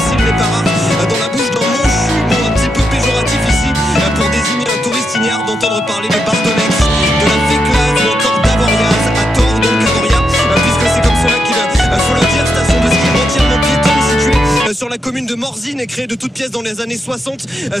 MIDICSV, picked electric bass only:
0, 0, Header, 1, 2, 480
1, 0, Start_track
1, 0, Tempo, 471698
1, 194, Time_signature, 7, 3, 24, 8
1, 14929, End_track
2, 0, Start_track
2, 0, Title_t, "Picked electric bass"
2, 0, Program_c, 0, 34
2, 0, Note_on_c, 0, 33, 82
2, 178, Note_off_c, 0, 33, 0
2, 196, Note_on_c, 0, 33, 76
2, 1115, Note_off_c, 0, 33, 0
2, 1874, Note_on_c, 0, 33, 83
2, 2555, Note_off_c, 0, 33, 0
2, 2601, Note_on_c, 0, 33, 69
2, 2708, Note_off_c, 0, 33, 0
2, 2841, Note_on_c, 0, 33, 82
2, 3278, Note_off_c, 0, 33, 0
2, 3320, Note_on_c, 0, 33, 85
2, 3537, Note_off_c, 0, 33, 0
2, 3565, Note_on_c, 0, 38, 78
2, 4480, Note_off_c, 0, 38, 0
2, 6919, Note_on_c, 0, 38, 84
2, 7836, Note_off_c, 0, 38, 0
2, 7881, Note_on_c, 0, 50, 88
2, 8096, Note_off_c, 0, 50, 0
2, 8593, Note_on_c, 0, 33, 84
2, 9032, Note_off_c, 0, 33, 0
2, 9071, Note_on_c, 0, 33, 86
2, 9511, Note_off_c, 0, 33, 0
2, 9554, Note_on_c, 0, 45, 91
2, 9992, Note_off_c, 0, 45, 0
2, 10037, Note_on_c, 0, 29, 81
2, 10144, Note_off_c, 0, 29, 0
2, 10286, Note_on_c, 0, 28, 80
2, 11198, Note_off_c, 0, 28, 0
2, 11238, Note_on_c, 0, 40, 91
2, 11453, Note_off_c, 0, 40, 0
2, 11953, Note_on_c, 0, 28, 82
2, 12392, Note_off_c, 0, 28, 0
2, 12443, Note_on_c, 0, 28, 82
2, 12877, Note_off_c, 0, 28, 0
2, 12915, Note_on_c, 0, 40, 85
2, 13353, Note_off_c, 0, 40, 0
2, 13392, Note_on_c, 0, 37, 79
2, 13501, Note_off_c, 0, 37, 0
2, 13630, Note_on_c, 0, 38, 73
2, 14551, Note_off_c, 0, 38, 0
2, 14588, Note_on_c, 0, 50, 85
2, 14809, Note_off_c, 0, 50, 0
2, 14929, End_track
0, 0, End_of_file